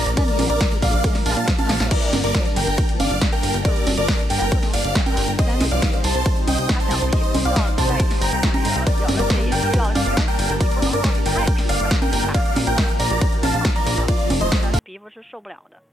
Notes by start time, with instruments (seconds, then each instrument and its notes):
Already playing: analog synth pad F3 A#3 D4 A#4
0.06 analog synth bass A#1, closed hi-hat
0.17 supersaw synth A#4 D5, grand piano D5, kick, closed hi-hat, ride
0.28 closed hi-hat
0.39 analog synth bass A#1, open hi-hat, high conga
0.50 analog synth bass A#1, supersaw synth A#4 D5, grand piano D5, closed hi-hat
0.61 kick, snare, closed hi-hat, ride
0.71 closed hi-hat
0.82 analog synth bass A#1, supersaw synth D5 F5, grand piano F5, kick, open hi-hat
0.93 analog synth bass A#1, closed hi-hat
1.04 kick, closed hi-hat, ride
1.15 snare, open hi-hat
1.26 analog synth bass A#1, supersaw synth F5 A5, grand piano A5, open hi-hat
1.37 analog synth bass A#2, closed hi-hat
1.48 kick, snare, closed hi-hat, ride
1.58 supersaw synth F5 A5, grand piano A5, closed hi-hat, high conga
1.69 analog synth bass A#1, snare, open hi-hat
1.80 analog synth bass A#1, snare, closed hi-hat
1.91 analog synth pad G3 D4 A5, supersaw synth A#4 D5, grand piano D5, kick, closed hi-hat, crash, ride
2.02 closed hi-hat
2.13 analog synth bass G1, snare, open hi-hat, high conga
2.24 analog synth bass G1, supersaw synth A#4 D5, grand piano D5, closed hi-hat
2.35 kick, snare, closed hi-hat, ride
2.45 closed hi-hat
2.56 analog synth bass G1, supersaw synth A#4 G5, grand piano G5, open hi-hat
2.67 analog synth bass G1, closed hi-hat
2.78 kick, closed hi-hat, ride
2.89 closed hi-hat
3.00 analog synth bass G1, supersaw synth D5 F5, grand piano F5, open hi-hat, high conga
3.11 analog synth bass G1, closed hi-hat
3.21 kick, snare, closed hi-hat, ride
3.32 supersaw synth A#4 G5, grand piano G5, closed hi-hat
3.43 analog synth bass G1, open hi-hat
3.54 analog synth bass G1, closed hi-hat
3.65 supersaw synth A#4 D5, grand piano D5, kick, closed hi-hat, ride
3.76 closed hi-hat
3.87 analog synth bass G1, open hi-hat, high conga
3.97 analog synth bass G1, supersaw synth A#4 D5, grand piano D5, closed hi-hat
4.08 kick, snare, closed hi-hat, ride
4.19 closed hi-hat
4.30 analog synth bass G1, supersaw synth A#4 G5, grand piano G5, open hi-hat
4.41 analog synth bass G1, closed hi-hat
4.52 kick, closed hi-hat, ride
4.63 snare, open hi-hat
4.73 analog synth bass G1, supersaw synth D5 F5, grand piano F5, open hi-hat
4.84 analog synth bass G1, closed hi-hat
4.95 kick, snare, closed hi-hat, ride
5.06 supersaw synth A#4 G5, grand piano G5, closed hi-hat, high conga
5.17 analog synth bass G1, open hi-hat
5.28 analog synth bass G1, closed hi-hat
5.39 analog synth pad C4 D#4 C5, supersaw synth C5 D#5, grand piano D#5, kick, closed hi-hat, ride
5.50 closed hi-hat
5.61 analog synth bass C2, snare, open hi-hat, high conga
5.71 analog synth bass C2, supersaw synth D5 F5, grand piano F5, closed hi-hat
5.82 kick, snare, closed hi-hat, ride
5.93 closed hi-hat
6.04 analog synth bass C2, supersaw synth C5 A5, grand piano A5, open hi-hat
6.15 analog synth bass C2, closed hi-hat
6.26 kick, closed hi-hat, ride
6.37 closed hi-hat
6.47 analog synth bass C2, supersaw synth D#5 G5, grand piano G5, open hi-hat, high conga
6.58 analog synth bass C2, closed hi-hat
6.69 kick, snare, closed hi-hat, ride
6.80 supersaw synth C5 A5, grand piano A5, closed hi-hat
6.91 analog synth bass C2, open hi-hat
7.02 analog synth bass C2, closed hi-hat
7.13 supersaw synth C5 D#5, grand piano D#5, kick, closed hi-hat, ride
7.24 closed hi-hat
7.34 analog synth bass C2, open hi-hat, high conga
7.45 analog synth bass C2, supersaw synth D5 F5, grand piano F5
7.56 kick, snare, closed hi-hat, ride
7.67 closed hi-hat
7.78 analog synth bass C2, supersaw synth C5 A5, grand piano A5, kick, open hi-hat
7.89 analog synth bass C2, closed hi-hat
8.00 kick, closed hi-hat, ride
8.11 snare, open hi-hat
8.21 analog synth bass G1, supersaw synth G5 A#5, grand piano A#5, open hi-hat
8.32 analog synth bass C2, closed hi-hat
8.43 kick, snare, closed hi-hat, ride
8.54 supersaw synth G5 A#5, grand piano A#5, closed hi-hat, high conga
8.65 analog synth bass G1, open hi-hat
8.76 analog synth bass C2, closed hi-hat
8.87 analog synth pad A#3 D4 A5, supersaw synth A#4 D5, grand piano D5, kick, closed hi-hat, ride
8.98 closed hi-hat
9.08 analog synth bass G1, snare, open hi-hat, high conga
9.19 analog synth bass G1, supersaw synth A#4 D5, grand piano D5, closed hi-hat
9.30 kick, snare, closed hi-hat, ride
9.41 closed hi-hat
9.52 analog synth bass G1, supersaw synth A#4 G5, grand piano G5, open hi-hat
9.63 analog synth bass G1, closed hi-hat
9.74 kick, closed hi-hat, ride
9.85 closed hi-hat
9.95 analog synth bass G1, supersaw synth D5 F5, grand piano F5, open hi-hat, high conga
10.06 analog synth bass G1, closed hi-hat
10.17 kick, snare, closed hi-hat, ride
10.28 supersaw synth A#4 G5, grand piano G5, closed hi-hat
10.39 analog synth bass G1, open hi-hat
10.50 analog synth bass G1, closed hi-hat
10.60 supersaw synth A#4 D5, grand piano D5, kick, closed hi-hat, ride
10.71 closed hi-hat
10.82 analog synth bass G1, open hi-hat, high conga
10.93 analog synth bass G1, supersaw synth A#4 D5, grand piano D5, closed hi-hat
11.04 kick, snare, closed hi-hat, ride
11.15 closed hi-hat
11.26 analog synth bass G1, supersaw synth A#4 G5, grand piano G5, open hi-hat
11.37 analog synth bass G1, closed hi-hat
11.47 kick, closed hi-hat, ride
11.58 snare, open hi-hat
11.69 analog synth bass G1, supersaw synth D5 F5, grand piano F5, open hi-hat
11.80 analog synth bass G1, closed hi-hat
11.91 kick, snare, closed hi-hat, ride
12.02 supersaw synth A#4 G5, grand piano G5, closed hi-hat, high conga
12.13 analog synth bass G1, open hi-hat
12.24 analog synth bass G1
12.34 analog synth pad F3 A#4, supersaw synth D5 F5, grand piano F5, kick, closed hi-hat, ride
12.45 closed hi-hat
12.56 analog synth bass A#1, snare, open hi-hat, high conga
12.67 analog synth bass A#1, supersaw synth A#4 G5, grand piano G5, closed hi-hat
12.78 kick, snare, closed hi-hat, ride
12.89 closed hi-hat
12.99 analog synth bass A#1, supersaw synth D5 A#5, grand piano A#5, open hi-hat
13.11 analog synth bass A#1, closed hi-hat
13.21 kick, closed hi-hat, ride
13.32 closed hi-hat
13.43 analog synth bass A#1, supersaw synth F5 A5, grand piano A5, open hi-hat, high conga
13.54 analog synth bass A#1, closed hi-hat
13.65 kick, snare, closed hi-hat, ride
13.76 supersaw synth D5 A#5, grand piano A#5, closed hi-hat
13.86 analog synth bass A#1, open hi-hat
13.97 analog synth bass A#1, closed hi-hat
14.08 analog synth pad A3 C4 A4, supersaw synth F4 D5, grand piano D5, kick, closed hi-hat, ride
14.19 closed hi-hat
14.30 analog synth bass F1, open hi-hat, high conga
14.41 analog synth bass F1, supersaw synth C5 D#5, grand piano D#5, closed hi-hat
14.52 kick, snare, closed hi-hat, ride
14.63 closed hi-hat
14.73 analog synth bass F1, supersaw synth A4 F5, grand piano F5, kick, open hi-hat